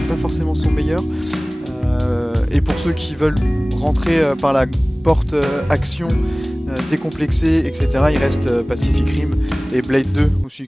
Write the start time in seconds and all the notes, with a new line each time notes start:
Already playing: B1 A3 C#4 D#4
0.00 F#4
0.17 B1
0.29 D#2, closed hi-hat
0.60 G#3 B3
0.64 E1 D#4, kick, closed hi-hat
0.69 F#4
0.98 closed hi-hat
1.19 muted fingered electric bass stroke
1.30 finger snap, snare, closed hi-hat
1.51 closed hi-hat
1.66 muted fingered electric bass stroke, closed hi-hat
1.83 F#1, kick
2.00 closed hi-hat
2.35 E1, kick, closed hi-hat
2.54 E2, kick
2.69 E2 G#3 D#4 F#4 B4, finger snap, snare, closed hi-hat
3.02 closed hi-hat
3.23 G#1
3.33 G3 B3, kick, closed hi-hat
3.38 A1 C4
3.42 C#4 F#4
3.71 closed hi-hat
3.87 muted fingered electric bass stroke, kick
4.03 finger snap, snare, closed hi-hat
4.24 closed hi-hat
4.39 muted fingered electric bass stroke, closed hi-hat
4.60 C#2
4.73 C#2, kick, closed hi-hat
5.07 A1, kick, closed hi-hat
5.42 G3 C#4 F#4 B4, finger snap, snare, closed hi-hat
5.62 F#1
5.75 C#2, closed hi-hat
6.06 A3 B3, closed hi-hat
6.10 D2 E4, kick
6.14 F#4
6.44 closed hi-hat
6.64 muted fingered electric bass stroke
6.76 finger snap, snare, closed hi-hat
6.97 closed hi-hat
7.11 muted fingered electric bass stroke, closed hi-hat
7.28 E2, kick
7.45 closed hi-hat
7.65 B4
7.80 D2 G#4, kick, closed hi-hat
8.00 D3 F#4, kick
8.13 F#1 A#3 C#4 E4 F#4, finger snap, snare, closed hi-hat
8.17 G4 C#5
8.24 G#4
8.48 closed hi-hat
8.68 D2
8.79 A3 C#4, kick, closed hi-hat
8.83 D#2 D#4
8.87 G4
8.94 G#4
9.03 snare
9.17 closed hi-hat
9.32 muted fingered electric bass stroke, kick
9.49 finger snap, snare, closed hi-hat
9.70 closed hi-hat
9.84 muted fingered electric bass stroke, closed hi-hat
10.04 F#2, snare, closed hi-hat
10.17 F#2, kick, closed hi-hat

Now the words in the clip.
pas forcément son meilleur. Euh, et pour ceux qui veulent rentrer par la porte action décomplexée, etc., il reste Pacific Rim et Blade 2 aussi